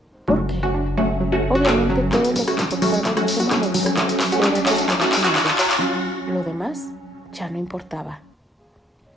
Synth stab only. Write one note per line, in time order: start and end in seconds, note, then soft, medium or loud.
0.28 0.60 A3 medium
0.28 0.60 C#4 medium
0.28 0.60 F#4 medium
0.63 0.72 A3 medium
0.63 0.72 C#4 medium
0.63 0.72 F#4 medium
0.97 1.07 A3 loud
0.97 1.07 C#4 medium
0.97 1.07 F#4 loud
1.32 1.41 A3 loud
1.32 1.41 C#4 medium
1.32 1.41 F#4 loud
1.67 1.76 A3 medium
1.67 1.76 C#4 medium
1.67 1.76 F#4 medium
2.13 2.45 A3 medium
2.13 2.45 C#4 medium
2.13 2.45 F#4 medium
2.48 2.56 A3 medium
2.48 2.56 C#4 medium
2.48 2.56 F#4 medium
2.82 2.91 A3 loud
2.82 2.91 C#4 medium
2.82 2.91 F#4 loud
3.17 3.26 A3 loud
3.17 3.26 C#4 medium
3.17 3.26 F#4 loud
3.51 3.60 A3 medium
3.51 3.60 C#4 medium
3.51 3.60 F#4 medium
3.97 4.29 A3 medium
3.97 4.29 C#4 medium
3.97 4.29 F#4 medium
4.32 4.41 A3 medium
4.32 4.41 C#4 medium
4.32 4.41 F#4 medium
4.67 4.76 A3 loud
4.67 4.76 C#4 medium
4.67 4.76 F#4 loud
5.01 5.10 A3 loud
5.01 5.10 C#4 medium
5.01 5.10 F#4 loud
5.36 5.45 A3 medium
5.36 5.45 C#4 medium
5.36 5.45 F#4 medium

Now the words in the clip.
¿Por qué? Obviamente todo lo que importaba en ese momento era que estaba con ella. Lo demás ya no importaba.